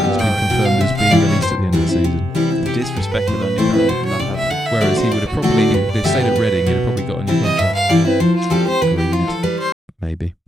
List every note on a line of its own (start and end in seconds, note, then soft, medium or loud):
0.00 0.16 G2 medium
0.00 0.18 G4 medium
0.05 0.19 B3 medium
0.19 0.48 A2 loud
0.19 0.67 G5 loud
0.50 0.79 B2 medium
0.65 0.83 F5 loud
0.81 1.39 C3 loud
0.81 0.96 E5 medium
0.96 1.13 F5 loud
1.11 1.40 E3 medium
1.11 1.41 G3 medium
1.11 1.41 C4 loud
1.11 1.41 E4 loud
1.11 1.27 D5 medium
1.27 1.41 C#5 loud
1.42 2.01 G2 loud
1.42 1.52 C5 medium
1.73 1.88 E3 medium
1.73 1.88 G3 medium
1.73 1.89 C4 medium
1.73 1.88 E4 loud
1.89 2.04 C4 medium
1.89 2.03 E4 medium
2.04 2.63 C3 medium
2.35 2.50 E3 medium
2.35 2.50 G3 medium
2.35 2.50 C4 medium
2.35 2.49 E4 medium
2.50 2.66 C4 soft
2.50 2.65 E4 medium
2.66 2.95 C3 medium
2.66 2.80 G4 medium
2.82 2.98 G#4 medium
2.96 3.26 G2 medium
2.96 3.13 A4 medium
3.12 3.29 B4 medium
3.27 3.86 A2 medium
3.27 3.44 C5 medium
3.42 3.59 B4 medium
3.58 3.73 E3 medium
3.58 3.73 A3 medium
3.58 3.74 C4 medium
3.58 3.72 E4 medium
3.58 3.73 C5 medium
3.73 3.89 C4 medium
3.73 3.88 E4 medium
3.73 3.90 B4 medium
3.88 4.18 B2 medium
3.88 4.04 C5 medium
4.05 4.21 C#5 medium
4.19 4.49 C3 medium
4.19 4.35 D5 medium
4.36 4.52 E5 loud
4.51 4.80 D3 medium
4.51 4.68 F#5 medium
4.66 4.83 E5 medium
4.81 4.96 D3 medium
4.81 4.97 A3 medium
4.81 4.97 D4 medium
4.81 4.95 F#4 medium
4.81 4.99 D5 medium
4.97 5.12 D4 medium
4.97 5.11 F#4 medium
4.97 5.13 C5 medium
5.12 5.70 A2 loud
5.12 5.27 D5 medium
5.28 5.44 F#4 soft
5.42 5.72 D3 medium
5.42 5.72 A3 medium
5.42 5.73 D4 medium
5.42 5.73 F#4 medium
5.42 5.60 A4 medium
5.58 5.75 D5 medium
5.74 6.32 G2 medium
5.74 5.91 B4 medium
5.89 6.06 D5 medium
6.04 6.19 D3 medium
6.04 6.20 G3 medium
6.04 6.20 B3 medium
6.04 6.19 G4 loud
6.04 6.20 E5 medium
6.20 6.36 B3 soft
6.20 6.35 G4 medium
6.20 6.93 B4 medium
6.36 6.65 A2 medium
6.66 6.96 B2 medium
6.97 7.56 C3 medium
7.27 7.57 E3 medium
7.27 7.57 G3 medium
7.27 7.57 C4 loud
7.27 7.58 E4 medium
7.44 7.60 D#5 medium
7.58 8.17 G2 loud
7.58 7.74 E5 loud
7.74 7.91 F5 loud
7.89 8.04 E3 medium
7.89 8.05 G3 medium
7.89 8.05 C4 medium
7.89 8.04 E4 loud
7.89 8.05 D5 medium
8.05 8.20 C4 medium
8.05 8.19 E4 medium
8.05 8.21 B4 medium
8.20 8.49 F3 loud
8.20 8.35 C5 medium
8.36 8.52 F4 medium
8.50 8.66 F3 medium
8.50 8.66 G3 medium
8.50 8.66 C4 loud
8.50 8.65 G4 loud
8.50 8.66 A4 medium
8.66 8.82 C4 soft
8.66 8.81 G4 medium
8.66 8.83 C5 loud
8.82 9.11 E3 medium
8.82 8.97 B4 medium
8.98 9.14 G4 medium
9.13 9.42 F3 medium
9.13 9.30 F4 medium
9.28 9.45 A4 medium
9.43 9.72 G3 medium
9.43 9.58 B4 medium
9.59 9.72 C5 loud